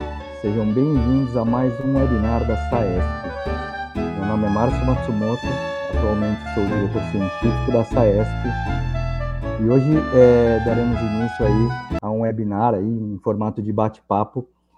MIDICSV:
0, 0, Header, 1, 6, 480
1, 0, Start_track
1, 0, Key_signature, -1, "minor"
1, 0, Tempo, 498339
1, 1890, Time_signature, 4, 2, 24, 8
1, 11545, End_track
2, 0, Start_track
2, 0, Title_t, "Violin"
2, 0, Program_c, 0, 40
2, 0, Note_on_c, 0, 81, 65
2, 192, Note_on_c, 0, 73, 66
2, 207, Note_off_c, 0, 81, 0
2, 674, Note_on_c, 0, 74, 69
2, 689, Note_off_c, 0, 73, 0
2, 1648, Note_off_c, 0, 74, 0
2, 1889, Note_on_c, 0, 77, 74
2, 2861, Note_on_c, 0, 79, 97
2, 2876, Note_off_c, 0, 77, 0
2, 3814, Note_on_c, 0, 80, 91
2, 3829, Note_off_c, 0, 79, 0
2, 4766, Note_on_c, 0, 81, 125
2, 4781, Note_off_c, 0, 80, 0
2, 5706, Note_off_c, 0, 81, 0
2, 5712, Note_on_c, 0, 81, 99
2, 6626, Note_off_c, 0, 81, 0
2, 6666, Note_on_c, 0, 80, 108
2, 7613, Note_on_c, 0, 81, 93
2, 7628, Note_off_c, 0, 80, 0
2, 9312, Note_off_c, 0, 81, 0
2, 9556, Note_on_c, 0, 81, 89
2, 10526, Note_on_c, 0, 80, 95
2, 10541, Note_off_c, 0, 81, 0
2, 10990, Note_off_c, 0, 80, 0
2, 10995, Note_on_c, 0, 83, 94
2, 11440, Note_off_c, 0, 83, 0
2, 11473, Note_on_c, 0, 81, 96
2, 11545, Note_off_c, 0, 81, 0
2, 11545, End_track
3, 0, Start_track
3, 0, Title_t, "Bandoneon"
3, 0, Program_c, 1, 23
3, 1413, Note_on_c, 1, 73, 65
3, 1903, Note_on_c, 1, 74, 81
3, 1909, Note_off_c, 1, 73, 0
3, 2122, Note_off_c, 1, 74, 0
3, 2149, Note_on_c, 1, 76, 81
3, 2365, Note_off_c, 1, 76, 0
3, 2395, Note_on_c, 1, 77, 83
3, 2608, Note_off_c, 1, 77, 0
3, 2640, Note_on_c, 1, 76, 80
3, 2850, Note_off_c, 1, 76, 0
3, 2877, Note_on_c, 1, 74, 81
3, 3088, Note_off_c, 1, 74, 0
3, 3118, Note_on_c, 1, 73, 76
3, 3161, Note_off_c, 1, 73, 0
3, 3170, Note_on_c, 1, 71, 61
3, 3220, Note_off_c, 1, 71, 0
3, 3232, Note_on_c, 1, 73, 75
3, 3334, Note_off_c, 1, 73, 0
3, 3348, Note_on_c, 1, 74, 79
3, 3562, Note_off_c, 1, 74, 0
3, 3589, Note_on_c, 1, 79, 88
3, 3692, Note_off_c, 1, 79, 0
3, 3828, Note_on_c, 1, 76, 85
3, 3931, Note_off_c, 1, 76, 0
3, 4063, Note_on_c, 1, 78, 89
3, 4167, Note_off_c, 1, 78, 0
3, 4297, Note_on_c, 1, 80, 90
3, 4513, Note_off_c, 1, 80, 0
3, 4548, Note_on_c, 1, 76, 84
3, 4758, Note_off_c, 1, 76, 0
3, 4775, Note_on_c, 1, 73, 84
3, 4879, Note_off_c, 1, 73, 0
3, 5021, Note_on_c, 1, 74, 77
3, 5124, Note_off_c, 1, 74, 0
3, 5264, Note_on_c, 1, 73, 88
3, 5695, Note_off_c, 1, 73, 0
3, 5742, Note_on_c, 1, 74, 94
3, 5972, Note_off_c, 1, 74, 0
3, 5986, Note_on_c, 1, 76, 86
3, 6085, Note_off_c, 1, 76, 0
3, 6220, Note_on_c, 1, 77, 93
3, 6427, Note_off_c, 1, 77, 0
3, 6463, Note_on_c, 1, 72, 82
3, 6563, Note_off_c, 1, 72, 0
3, 6701, Note_on_c, 1, 76, 81
3, 6801, Note_off_c, 1, 76, 0
3, 6937, Note_on_c, 1, 74, 91
3, 7145, Note_off_c, 1, 74, 0
3, 7172, Note_on_c, 1, 74, 82
3, 7382, Note_off_c, 1, 74, 0
3, 7418, Note_on_c, 1, 76, 83
3, 7519, Note_off_c, 1, 76, 0
3, 7652, Note_on_c, 1, 76, 87
3, 7755, Note_off_c, 1, 76, 0
3, 7884, Note_on_c, 1, 77, 81
3, 8122, Note_off_c, 1, 77, 0
3, 8131, Note_on_c, 1, 79, 83
3, 8344, Note_off_c, 1, 79, 0
3, 8366, Note_on_c, 1, 77, 90
3, 8470, Note_off_c, 1, 77, 0
3, 8614, Note_on_c, 1, 76, 94
3, 8851, Note_off_c, 1, 76, 0
3, 8859, Note_on_c, 1, 74, 78
3, 8962, Note_off_c, 1, 74, 0
3, 9100, Note_on_c, 1, 73, 86
3, 9203, Note_off_c, 1, 73, 0
3, 9341, Note_on_c, 1, 76, 92
3, 9555, Note_off_c, 1, 76, 0
3, 9584, Note_on_c, 1, 74, 99
3, 9797, Note_off_c, 1, 74, 0
3, 9827, Note_on_c, 1, 77, 94
3, 10039, Note_off_c, 1, 77, 0
3, 10072, Note_on_c, 1, 79, 85
3, 10281, Note_off_c, 1, 79, 0
3, 10312, Note_on_c, 1, 77, 93
3, 10521, Note_off_c, 1, 77, 0
3, 10553, Note_on_c, 1, 76, 97
3, 10783, Note_off_c, 1, 76, 0
3, 10790, Note_on_c, 1, 78, 91
3, 10998, Note_off_c, 1, 78, 0
3, 11032, Note_on_c, 1, 80, 90
3, 11132, Note_off_c, 1, 80, 0
3, 11264, Note_on_c, 1, 78, 96
3, 11365, Note_off_c, 1, 78, 0
3, 11505, Note_on_c, 1, 76, 106
3, 11545, Note_off_c, 1, 76, 0
3, 11545, End_track
4, 0, Start_track
4, 0, Title_t, "Bandoneon"
4, 0, Program_c, 2, 23
4, 0, Note_on_c, 2, 62, 71
4, 0, Note_on_c, 2, 66, 59
4, 0, Note_on_c, 2, 69, 69
4, 153, Note_off_c, 2, 62, 0
4, 154, Note_off_c, 2, 66, 0
4, 155, Note_off_c, 2, 69, 0
4, 432, Note_on_c, 2, 66, 43
4, 433, Note_on_c, 2, 62, 43
4, 436, Note_on_c, 2, 69, 53
4, 635, Note_off_c, 2, 62, 0
4, 635, Note_off_c, 2, 66, 0
4, 637, Note_off_c, 2, 69, 0
4, 912, Note_on_c, 2, 62, 65
4, 913, Note_on_c, 2, 66, 53
4, 915, Note_on_c, 2, 69, 70
4, 1118, Note_off_c, 2, 62, 0
4, 1118, Note_off_c, 2, 66, 0
4, 1120, Note_off_c, 2, 69, 0
4, 1398, Note_on_c, 2, 62, 37
4, 1400, Note_on_c, 2, 66, 34
4, 1402, Note_on_c, 2, 69, 39
4, 1606, Note_off_c, 2, 62, 0
4, 1607, Note_off_c, 2, 66, 0
4, 1608, Note_off_c, 2, 69, 0
4, 1885, Note_on_c, 2, 62, 88
4, 1888, Note_on_c, 2, 65, 81
4, 1890, Note_on_c, 2, 69, 99
4, 2575, Note_off_c, 2, 62, 0
4, 2576, Note_off_c, 2, 65, 0
4, 2577, Note_off_c, 2, 69, 0
4, 2610, Note_on_c, 2, 62, 67
4, 2612, Note_on_c, 2, 65, 59
4, 2614, Note_on_c, 2, 69, 70
4, 2813, Note_off_c, 2, 62, 0
4, 2814, Note_off_c, 2, 65, 0
4, 2815, Note_off_c, 2, 69, 0
4, 2845, Note_on_c, 2, 59, 73
4, 2848, Note_on_c, 2, 67, 70
4, 2849, Note_on_c, 2, 69, 83
4, 3049, Note_off_c, 2, 59, 0
4, 3051, Note_off_c, 2, 67, 0
4, 3051, Note_off_c, 2, 69, 0
4, 3326, Note_on_c, 2, 59, 70
4, 3326, Note_on_c, 2, 67, 64
4, 3327, Note_on_c, 2, 69, 82
4, 3529, Note_off_c, 2, 59, 0
4, 3529, Note_off_c, 2, 67, 0
4, 3530, Note_off_c, 2, 69, 0
4, 3803, Note_on_c, 2, 59, 85
4, 3804, Note_on_c, 2, 64, 83
4, 3808, Note_on_c, 2, 68, 92
4, 4485, Note_off_c, 2, 59, 0
4, 4486, Note_off_c, 2, 64, 0
4, 4488, Note_off_c, 2, 68, 0
4, 4519, Note_on_c, 2, 59, 79
4, 4523, Note_on_c, 2, 64, 66
4, 4525, Note_on_c, 2, 68, 82
4, 4721, Note_off_c, 2, 59, 0
4, 4723, Note_off_c, 2, 64, 0
4, 4724, Note_off_c, 2, 68, 0
4, 4755, Note_on_c, 2, 61, 79
4, 4757, Note_on_c, 2, 64, 74
4, 4758, Note_on_c, 2, 69, 80
4, 4958, Note_off_c, 2, 61, 0
4, 4959, Note_off_c, 2, 64, 0
4, 4959, Note_off_c, 2, 69, 0
4, 5233, Note_on_c, 2, 61, 75
4, 5235, Note_on_c, 2, 64, 70
4, 5237, Note_on_c, 2, 69, 84
4, 5436, Note_off_c, 2, 61, 0
4, 5437, Note_off_c, 2, 64, 0
4, 5438, Note_off_c, 2, 69, 0
4, 5710, Note_on_c, 2, 60, 90
4, 5713, Note_on_c, 2, 62, 77
4, 5715, Note_on_c, 2, 65, 104
4, 6389, Note_off_c, 2, 60, 0
4, 6391, Note_off_c, 2, 62, 0
4, 6392, Note_off_c, 2, 65, 0
4, 6424, Note_on_c, 2, 60, 67
4, 6425, Note_on_c, 2, 62, 66
4, 6427, Note_on_c, 2, 65, 80
4, 6626, Note_off_c, 2, 60, 0
4, 6626, Note_off_c, 2, 62, 0
4, 6627, Note_off_c, 2, 65, 0
4, 6662, Note_on_c, 2, 56, 69
4, 6664, Note_on_c, 2, 62, 66
4, 6667, Note_on_c, 2, 64, 92
4, 6865, Note_off_c, 2, 56, 0
4, 6866, Note_off_c, 2, 62, 0
4, 6867, Note_off_c, 2, 64, 0
4, 7136, Note_on_c, 2, 56, 77
4, 7140, Note_on_c, 2, 62, 73
4, 7140, Note_on_c, 2, 64, 81
4, 7341, Note_off_c, 2, 56, 0
4, 7344, Note_off_c, 2, 62, 0
4, 7344, Note_off_c, 2, 64, 0
4, 7622, Note_on_c, 2, 57, 93
4, 7624, Note_on_c, 2, 61, 75
4, 7626, Note_on_c, 2, 64, 95
4, 8309, Note_off_c, 2, 57, 0
4, 8310, Note_off_c, 2, 61, 0
4, 8312, Note_off_c, 2, 64, 0
4, 8346, Note_on_c, 2, 61, 68
4, 8347, Note_on_c, 2, 57, 76
4, 8349, Note_on_c, 2, 64, 80
4, 9038, Note_off_c, 2, 57, 0
4, 9038, Note_off_c, 2, 61, 0
4, 9039, Note_off_c, 2, 64, 0
4, 9066, Note_on_c, 2, 57, 71
4, 9067, Note_on_c, 2, 61, 67
4, 9070, Note_on_c, 2, 64, 87
4, 9275, Note_off_c, 2, 57, 0
4, 9275, Note_off_c, 2, 61, 0
4, 9277, Note_off_c, 2, 64, 0
4, 9555, Note_on_c, 2, 60, 82
4, 9555, Note_on_c, 2, 62, 74
4, 9560, Note_on_c, 2, 65, 89
4, 10244, Note_off_c, 2, 60, 0
4, 10244, Note_off_c, 2, 62, 0
4, 10246, Note_off_c, 2, 65, 0
4, 10276, Note_on_c, 2, 62, 63
4, 10277, Note_on_c, 2, 60, 66
4, 10280, Note_on_c, 2, 65, 71
4, 10480, Note_off_c, 2, 62, 0
4, 10481, Note_off_c, 2, 60, 0
4, 10483, Note_off_c, 2, 65, 0
4, 10519, Note_on_c, 2, 59, 74
4, 10522, Note_on_c, 2, 64, 67
4, 10523, Note_on_c, 2, 68, 79
4, 10721, Note_off_c, 2, 59, 0
4, 10722, Note_off_c, 2, 64, 0
4, 10723, Note_off_c, 2, 68, 0
4, 11000, Note_on_c, 2, 59, 76
4, 11002, Note_on_c, 2, 64, 67
4, 11005, Note_on_c, 2, 68, 73
4, 11200, Note_off_c, 2, 59, 0
4, 11201, Note_off_c, 2, 64, 0
4, 11203, Note_off_c, 2, 68, 0
4, 11474, Note_on_c, 2, 61, 97
4, 11478, Note_on_c, 2, 64, 81
4, 11480, Note_on_c, 2, 69, 104
4, 11545, Note_off_c, 2, 61, 0
4, 11545, Note_off_c, 2, 64, 0
4, 11545, Note_off_c, 2, 69, 0
4, 11545, End_track
5, 0, Start_track
5, 0, Title_t, "Nylon-string guitar"
5, 0, Program_c, 3, 24
5, 425, Note_on_c, 3, 50, 57
5, 428, Note_on_c, 3, 57, 58
5, 430, Note_on_c, 3, 62, 64
5, 434, Note_on_c, 3, 66, 62
5, 592, Note_off_c, 3, 50, 0
5, 594, Note_off_c, 3, 57, 0
5, 595, Note_off_c, 3, 62, 0
5, 597, Note_off_c, 3, 66, 0
5, 905, Note_on_c, 3, 50, 65
5, 912, Note_on_c, 3, 57, 70
5, 912, Note_on_c, 3, 62, 78
5, 914, Note_on_c, 3, 66, 77
5, 997, Note_off_c, 3, 50, 0
5, 1001, Note_off_c, 3, 57, 0
5, 1001, Note_off_c, 3, 62, 0
5, 1002, Note_off_c, 3, 66, 0
5, 1399, Note_on_c, 3, 50, 45
5, 1401, Note_on_c, 3, 57, 42
5, 1406, Note_on_c, 3, 62, 57
5, 1407, Note_on_c, 3, 66, 47
5, 1567, Note_off_c, 3, 50, 0
5, 1568, Note_off_c, 3, 57, 0
5, 1570, Note_off_c, 3, 62, 0
5, 1571, Note_off_c, 3, 66, 0
5, 1886, Note_on_c, 3, 50, 89
5, 1891, Note_on_c, 3, 57, 80
5, 1897, Note_on_c, 3, 62, 87
5, 1898, Note_on_c, 3, 65, 100
5, 1975, Note_off_c, 3, 50, 0
5, 1978, Note_off_c, 3, 57, 0
5, 1981, Note_off_c, 3, 62, 0
5, 1981, Note_off_c, 3, 65, 0
5, 2607, Note_on_c, 3, 50, 85
5, 2616, Note_on_c, 3, 57, 85
5, 2620, Note_on_c, 3, 59, 90
5, 2621, Note_on_c, 3, 67, 86
5, 2696, Note_off_c, 3, 50, 0
5, 2701, Note_off_c, 3, 57, 0
5, 2703, Note_off_c, 3, 59, 0
5, 2703, Note_off_c, 3, 67, 0
5, 3325, Note_on_c, 3, 50, 67
5, 3327, Note_on_c, 3, 57, 86
5, 3330, Note_on_c, 3, 59, 81
5, 3333, Note_on_c, 3, 67, 84
5, 3414, Note_off_c, 3, 50, 0
5, 3415, Note_off_c, 3, 57, 0
5, 3416, Note_off_c, 3, 59, 0
5, 3418, Note_off_c, 3, 67, 0
5, 3803, Note_on_c, 3, 47, 96
5, 3804, Note_on_c, 3, 52, 86
5, 3807, Note_on_c, 3, 56, 89
5, 3810, Note_on_c, 3, 59, 92
5, 3813, Note_on_c, 3, 64, 97
5, 3892, Note_off_c, 3, 47, 0
5, 3892, Note_off_c, 3, 52, 0
5, 3894, Note_off_c, 3, 56, 0
5, 3895, Note_off_c, 3, 59, 0
5, 3897, Note_off_c, 3, 64, 0
5, 4512, Note_on_c, 3, 52, 79
5, 4515, Note_on_c, 3, 57, 84
5, 4522, Note_on_c, 3, 61, 89
5, 4523, Note_on_c, 3, 64, 89
5, 4604, Note_off_c, 3, 52, 0
5, 4605, Note_off_c, 3, 57, 0
5, 4609, Note_off_c, 3, 61, 0
5, 4609, Note_off_c, 3, 64, 0
5, 5223, Note_on_c, 3, 52, 79
5, 5228, Note_on_c, 3, 57, 77
5, 5233, Note_on_c, 3, 61, 89
5, 5233, Note_on_c, 3, 64, 86
5, 5316, Note_off_c, 3, 52, 0
5, 5319, Note_off_c, 3, 57, 0
5, 5321, Note_off_c, 3, 61, 0
5, 5321, Note_off_c, 3, 64, 0
5, 5707, Note_on_c, 3, 50, 84
5, 5709, Note_on_c, 3, 57, 90
5, 5712, Note_on_c, 3, 60, 98
5, 5715, Note_on_c, 3, 65, 97
5, 5796, Note_off_c, 3, 50, 0
5, 5797, Note_off_c, 3, 57, 0
5, 5799, Note_off_c, 3, 60, 0
5, 5800, Note_off_c, 3, 65, 0
5, 6414, Note_on_c, 3, 47, 86
5, 6419, Note_on_c, 3, 50, 85
5, 6421, Note_on_c, 3, 59, 86
5, 6423, Note_on_c, 3, 56, 91
5, 6426, Note_on_c, 3, 64, 98
5, 6507, Note_off_c, 3, 47, 0
5, 6509, Note_off_c, 3, 50, 0
5, 6510, Note_off_c, 3, 59, 0
5, 6511, Note_off_c, 3, 56, 0
5, 6512, Note_off_c, 3, 64, 0
5, 7137, Note_on_c, 3, 47, 75
5, 7142, Note_on_c, 3, 50, 77
5, 7143, Note_on_c, 3, 56, 72
5, 7146, Note_on_c, 3, 59, 86
5, 7149, Note_on_c, 3, 64, 89
5, 7227, Note_off_c, 3, 47, 0
5, 7229, Note_off_c, 3, 50, 0
5, 7230, Note_off_c, 3, 56, 0
5, 7231, Note_off_c, 3, 59, 0
5, 7233, Note_off_c, 3, 64, 0
5, 7615, Note_on_c, 3, 52, 98
5, 7618, Note_on_c, 3, 57, 87
5, 7624, Note_on_c, 3, 61, 98
5, 7626, Note_on_c, 3, 64, 102
5, 7707, Note_off_c, 3, 52, 0
5, 7708, Note_off_c, 3, 57, 0
5, 7711, Note_off_c, 3, 61, 0
5, 7712, Note_off_c, 3, 64, 0
5, 8335, Note_on_c, 3, 52, 84
5, 8343, Note_on_c, 3, 57, 83
5, 8345, Note_on_c, 3, 64, 96
5, 8346, Note_on_c, 3, 61, 99
5, 8428, Note_off_c, 3, 52, 0
5, 8432, Note_off_c, 3, 57, 0
5, 8433, Note_off_c, 3, 61, 0
5, 8433, Note_off_c, 3, 64, 0
5, 9068, Note_on_c, 3, 52, 67
5, 9070, Note_on_c, 3, 57, 78
5, 9077, Note_on_c, 3, 61, 73
5, 9080, Note_on_c, 3, 64, 74
5, 9159, Note_off_c, 3, 52, 0
5, 9160, Note_off_c, 3, 57, 0
5, 9164, Note_off_c, 3, 61, 0
5, 9165, Note_off_c, 3, 64, 0
5, 9546, Note_on_c, 3, 50, 77
5, 9550, Note_on_c, 3, 57, 88
5, 9553, Note_on_c, 3, 60, 94
5, 9557, Note_on_c, 3, 65, 86
5, 9639, Note_off_c, 3, 50, 0
5, 9641, Note_off_c, 3, 57, 0
5, 9643, Note_off_c, 3, 60, 0
5, 9645, Note_off_c, 3, 65, 0
5, 10270, Note_on_c, 3, 47, 77
5, 10271, Note_on_c, 3, 52, 82
5, 10276, Note_on_c, 3, 56, 84
5, 10277, Note_on_c, 3, 59, 93
5, 10282, Note_on_c, 3, 64, 90
5, 10362, Note_off_c, 3, 47, 0
5, 10363, Note_off_c, 3, 52, 0
5, 10365, Note_off_c, 3, 56, 0
5, 10366, Note_off_c, 3, 59, 0
5, 10368, Note_off_c, 3, 64, 0
5, 10993, Note_on_c, 3, 47, 67
5, 10993, Note_on_c, 3, 52, 79
5, 10998, Note_on_c, 3, 56, 74
5, 11001, Note_on_c, 3, 59, 79
5, 11001, Note_on_c, 3, 64, 89
5, 11082, Note_off_c, 3, 47, 0
5, 11082, Note_off_c, 3, 52, 0
5, 11085, Note_off_c, 3, 56, 0
5, 11086, Note_off_c, 3, 59, 0
5, 11086, Note_off_c, 3, 64, 0
5, 11463, Note_on_c, 3, 52, 91
5, 11470, Note_on_c, 3, 57, 86
5, 11472, Note_on_c, 3, 61, 96
5, 11476, Note_on_c, 3, 64, 94
5, 11545, Note_off_c, 3, 52, 0
5, 11545, Note_off_c, 3, 57, 0
5, 11545, Note_off_c, 3, 61, 0
5, 11545, Note_off_c, 3, 64, 0
5, 11545, End_track
6, 0, Start_track
6, 0, Title_t, "Upright bass"
6, 0, Program_c, 4, 32
6, 0, Note_on_c, 4, 38, 83
6, 157, Note_off_c, 4, 38, 0
6, 438, Note_on_c, 4, 33, 45
6, 638, Note_off_c, 4, 33, 0
6, 921, Note_on_c, 4, 38, 76
6, 1123, Note_off_c, 4, 38, 0
6, 1402, Note_on_c, 4, 33, 48
6, 1608, Note_off_c, 4, 33, 0
6, 1884, Note_on_c, 4, 38, 92
6, 2574, Note_off_c, 4, 38, 0
6, 2610, Note_on_c, 4, 33, 85
6, 2813, Note_off_c, 4, 33, 0
6, 2850, Note_on_c, 4, 38, 97
6, 3052, Note_off_c, 4, 38, 0
6, 3328, Note_on_c, 4, 38, 83
6, 3530, Note_off_c, 4, 38, 0
6, 3809, Note_on_c, 4, 40, 91
6, 4488, Note_off_c, 4, 40, 0
6, 4528, Note_on_c, 4, 35, 90
6, 4725, Note_off_c, 4, 35, 0
6, 4763, Note_on_c, 4, 40, 94
6, 4962, Note_off_c, 4, 40, 0
6, 5237, Note_on_c, 4, 40, 89
6, 5438, Note_off_c, 4, 40, 0
6, 5710, Note_on_c, 4, 38, 98
6, 6389, Note_off_c, 4, 38, 0
6, 6431, Note_on_c, 4, 33, 86
6, 6630, Note_off_c, 4, 33, 0
6, 6672, Note_on_c, 4, 40, 86
6, 6870, Note_off_c, 4, 40, 0
6, 7147, Note_on_c, 4, 35, 89
6, 7347, Note_off_c, 4, 35, 0
6, 7620, Note_on_c, 4, 33, 89
6, 8308, Note_off_c, 4, 33, 0
6, 8346, Note_on_c, 4, 28, 86
6, 9038, Note_off_c, 4, 28, 0
6, 9072, Note_on_c, 4, 33, 82
6, 9278, Note_off_c, 4, 33, 0
6, 9557, Note_on_c, 4, 38, 84
6, 10245, Note_off_c, 4, 38, 0
6, 10277, Note_on_c, 4, 33, 84
6, 10481, Note_off_c, 4, 33, 0
6, 10514, Note_on_c, 4, 40, 96
6, 10718, Note_off_c, 4, 40, 0
6, 10990, Note_on_c, 4, 35, 91
6, 11195, Note_off_c, 4, 35, 0
6, 11471, Note_on_c, 4, 40, 91
6, 11545, Note_off_c, 4, 40, 0
6, 11545, End_track
0, 0, End_of_file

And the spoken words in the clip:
Sejam bem-vindos a mais um webinar da SAESP. Meu nome é Márcio Matsumoto, atualmente sou o diretor científico da SAESP e hoje é, daremos início aí a um webinar aí em formato de bate-papo